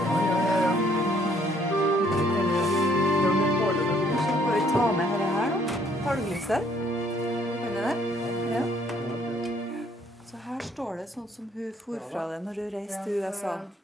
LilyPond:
<<
  \new Staff \with { instrumentName = "Violin section" } { \time 3/4 \key bes \major \tempo 4 = 76 <f'' g''>2. | <d'' a''>2. | <f'' g''>2~ <f'' g''>8 r8 | <d'' f''>2.~ |
<d'' f''>2. | }
  \new Staff \with { instrumentName = "Clarinet" } { \time 3/4 \key bes \major ees'4 f'4 r8 g'8 | f'2. | ees'4 f'4 r4 | bes'2.~ |
bes'2. | }
  \new Staff \with { instrumentName = "Harp" } { \time 3/4 \key bes \major \tuplet 3/2 { <ees f>8 f'4 f'8 ees'8 d'8 ees'8 f'8 ees'8 } | \tuplet 3/2 { g,8 g'8 bes8 g'8 d8 c8 d8 g'8 d8 } | \tuplet 3/2 { ees8 f'8 bes8 f'8 ees'8 d'8 ees'8 f'8 ees'8 } | <bes, bes d' f' f'' a''>2.~ |
<bes, bes d' f' f'' a''>2. | }
  \new Staff \with { instrumentName = "Cello section" } { \time 3/4 \key bes \major c'8 bes8 a8 g8 f8 g8 | bes4 c'8 d'4. | c'4 bes4 g8 r8 | bes,2.~ |
bes,2. | }
  \new Staff \with { instrumentName = "Viola section" } { \clef bass \time 3/4 \key bes \major ees2. | g2. | ees2~ ees8 r8 | <bes f'>2.~ |
<bes f'>2. | }
>>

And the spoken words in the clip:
Ja, ja, ja. ja. Det kan vi, ja. Det er jo litt dårlig med lys. Skal vi ta med dette her, da? Talglyset? Kan vi det? Ja. ja. Det var det. Så her står det sånn som hun for fra det når hun reiste til USA.